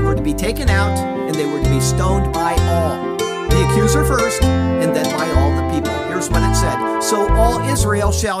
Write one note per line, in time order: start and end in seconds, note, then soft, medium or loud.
0.00 0.12 A1 medium
0.00 0.62 G3 medium
0.00 0.12 G4 medium
0.00 0.13 C5 medium
0.16 0.61 G1 medium
0.16 0.55 C4 soft
0.16 0.56 D4 soft
0.16 0.56 E4 soft
0.65 0.98 F2 medium
0.65 1.59 F3 medium
0.65 1.27 G3 medium
0.65 1.28 C4 medium
1.15 1.91 C4 soft
1.15 1.91 G4 soft
1.30 1.60 C4 medium
1.30 1.62 E4 medium
1.62 2.23 C2 medium
1.62 2.53 C3 medium
1.62 2.29 C4 medium
1.62 2.30 F4 medium
2.09 2.83 C4 soft
2.09 2.84 F4 soft
2.09 2.84 G4 medium
2.32 2.54 E4 medium
2.32 2.55 G4 medium
2.56 2.87 F2 medium
2.56 3.46 F3 medium
2.56 3.14 C4 medium
2.56 3.15 F4 medium
3.02 3.76 C4 soft
3.02 3.76 F4 soft
3.02 3.76 G4 medium
3.18 3.46 F4 medium
3.18 3.47 A4 medium
3.48 4.09 C2 medium
3.48 4.38 C3 medium
3.48 4.14 G4 medium
3.48 4.18 A#4 loud
3.93 4.31 C4 medium
3.93 4.31 F4 soft
3.93 4.31 G4 medium
4.17 4.39 A4 medium
4.17 4.40 C5 medium
4.40 4.72 F2 loud
4.40 5.32 F3 medium
4.40 4.99 A3 medium
4.40 5.06 C4 loud
4.87 5.64 C4 soft
4.87 5.64 E4 medium
4.87 5.64 A4 medium
5.03 5.09 C4 medium
5.03 5.10 E4 loud
5.09 5.16 D4 medium
5.09 5.17 F4 medium
5.16 5.79 C4 medium
5.16 5.80 E4 medium
5.34 5.97 E2 medium
5.34 6.29 C3 medium
5.81 6.28 D4 medium
5.81 6.21 F4 soft
5.81 6.34 F4 medium
5.81 6.21 A4 medium
5.81 6.21 E5 soft
6.31 6.62 A1 medium
6.31 7.26 A3 medium
6.31 7.75 E4 medium
6.31 7.76 G4 medium
6.79 7.58 G4 soft
6.79 7.59 A4 soft
6.79 7.59 C#5 soft
7.28 7.45 A1 medium
7.28 8.25 E3 medium
7.54 7.76 A2 medium
7.77 8.01 G2 medium
7.77 8.18 G4 soft
7.77 8.19 A4 soft
7.77 8.19 C#5 soft
8.04 8.25 E2 medium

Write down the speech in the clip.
were to be taken out and they were to be stoned by all. The accuser first, and then by all the people. Here's what it said So all Israel shall